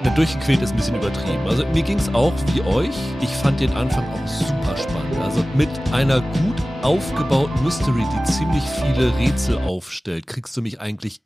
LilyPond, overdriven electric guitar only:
\new Staff \with { instrumentName = "Overdriven electric guitar" } { \time 4/4 \key c \major \tempo 4 = 124 c4 g8 d'8 c'8 d'8 g8 d'8 | c4 g8 d'8 c'8 d'8 g8 d'8 | a,4 e8 b8 c'8 b8 e8 b8 | a,4 e8 b8 c'8 b8 e8 b8 |
c4 g8 d'8 c'8 d'8 g8 d'8 | }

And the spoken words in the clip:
Ne, durchgequält ist ein bisschen übertrieben. Also mir ging's auch wie euch. Ich fand den Anfang auch super spannend. Also mit einer gut aufgebauten Mystery, die ziemlich viele Rätsel aufstellt, kriegst du mich eigentlich